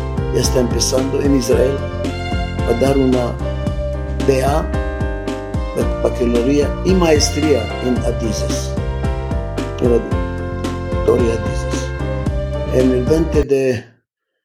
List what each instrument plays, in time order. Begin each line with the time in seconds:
Already playing: fingered electric bass C2, grand piano C3 G3 C4 E4 G4 A4 A#4, violin section C5
0.16 fingered electric bass C2, grand piano C4 E4 G4 A#4, violin section A#4, kick, ride
0.43 grand piano C4 E4 G4 A4, kick, ride
0.70 fingered electric bass G1, grand piano C4 E4 G4 A#4, kick, ride
0.97 grand piano C4 E4 G4 A#4, snare, ride
1.24 grand piano C4 E4 G4 A#4, violin section C5, kick, ride
1.51 fingered electric bass F1, grand piano C3 C4 F4 A4 C5, violin section D5, kick, ride
1.78 grand piano C4 F4 A4 C5, ride
1.93 fingered electric bass F1
2.04 grand piano C4 F4 A4 C5, violin section F5, snare, ride
2.31 fingered electric bass F1, grand piano C4 F4 A4 C5, kick, ride
2.58 grand piano C4 F4 A4 C5, violin section F5, kick, ride
2.84 fingered electric bass C2, grand piano C4 F4 A4 C5, kick, ride
3.12 grand piano C4 F4 A4 C5, violin section F5, snare, ride
3.39 fingered electric bass C2, grand piano G2 D4 D#4 G4 C5, violin section D5, ride
3.67 fingered electric bass C2, kick, ride
3.93 grand piano D4 D#4 G4 C5, ride
4.07 fingered electric bass C2, snare
4.20 grand piano D4 D#4 G4 C5, snare, ride
4.46 fingered electric bass C2, grand piano D4 D#4 G4 D#5, kick, ride
4.72 grand piano D4 D#4 G4 C5, kick, ride
4.99 fingered electric bass G1, grand piano D4 D#4 G4 C5, kick, ride
5.26 grand piano D4 D#4 G4 C5, snare, ride
5.54 grand piano D4 D#4 G4 C5, violin section C5, kick, ride
5.80 fingered electric bass A#1, grand piano D4 F4 A#4 D5, violin section D5, kick, ride
6.06 grand piano D4 F4 A#4 D5, ride
6.22 fingered electric bass A#1
6.34 grand piano D4 F4 A#4 F5, snare, clap, ride
6.60 fingered electric bass A#1, grand piano D4 F4 A#4 D5, kick, ride
6.88 grand piano D4 F4 A#4 C5, violin section F5, kick, ride
7.14 fingered electric bass F2, grand piano D4 F4 A#4 D5, kick, ride
7.42 grand piano D4 F4 A#4 D5, snare, clap, ride
7.69 fingered electric bass C2, grand piano G2 E4 G4 A#4 C5, ride
7.96 fingered electric bass C2, violin section D5, kick, ride
8.23 grand piano E4 G4 A#4 C5, ride
8.37 fingered electric bass C2
8.50 grand piano E4 G4 A#4 D5, snare, clap, ride
8.77 fingered electric bass C2, grand piano E4 G4 A#4 C5, violin section A#4, kick, ride
9.03 grand piano E4 G4 A#4 C5, kick, ride
9.30 fingered electric bass G1, grand piano E4 G4 A#4 D5, kick, ride
9.57 grand piano E4 G4 A#4 D5, snare, clap, ride
9.84 grand piano E4 G4 A#4 C5, kick, ride
10.11 fingered electric bass F1, grand piano C3 C4 F4 A4 C5, violin section C5, kick, ride
10.38 grand piano C4 F4 A4 C5, ride
10.52 fingered electric bass F1
10.64 grand piano C4 F4 A4 C5, snare, clap, ride
10.91 fingered electric bass F1, grand piano C4 F4 A4 C5, kick, ride
11.18 grand piano C4 F4 A4 C5, kick, ride
11.45 fingered electric bass C2, grand piano C4 F4 A4 C5, kick, ride
11.72 grand piano C4 F4 A4 C5, snare, clap, ride
11.99 fingered electric bass C2, grand piano G2 D4 D#4 G4 C5, ride
12.26 fingered electric bass C2, violin section D5, kick, ride
12.53 grand piano D4 D#4 G4 A4, ride
12.66 fingered electric bass C2, snare
12.79 grand piano D4 D#4 G4 C5, snare, clap, ride
13.06 fingered electric bass C2, grand piano D4 D#4 G4 A#4, kick, ride
13.34 grand piano D4 D#4 G4 C5, violin section D#5, kick, ride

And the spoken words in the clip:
ya está empezando en Israel. A dar una BA, baccalauría y maestría en Adises. En la Toria Adises. En el 20 de